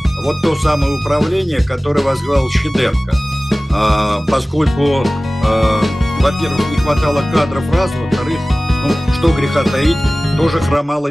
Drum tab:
HH |x-x-x-x-x-x-x-x-|x-x-x-x-x-x-x-x-|x-x-x-x-x-x-x-o-|x-x-x-x-x-x-x-o-|
SD |----o-------o---|----o-----o-o---|----o-----o-o---|----o-------o---|
T1 |----------------|----------------|----------------|----------------|
T2 |----------------|----------------|----------------|----------------|
FT |----------------|----------------|----------------|----------------|
BD |o-----o-o-------|o-------o-o---o-|o-----o-o-------|o-------o-o---o-|

HH |x-x-x-x-x-x-x-o-|x-x-x-x-x-x-x-o-|x-x-x-x---------|
SD |----o-----o-o---|----o-------o---|----o---o-------|
T1 |----------------|----------------|----------oo----|
T2 |----------------|----------------|------------o---|
FT |----------------|----------------|--------------oo|
BD |o-----o-o-------|o-------o-o---o-|o-----o-o-------|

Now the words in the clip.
вот то самое управление, которое возглавил Щеденко. А, поскольку, а, во-первых, не хватало кадров раз, во-вторых, ну, что греха таить, тоже хромала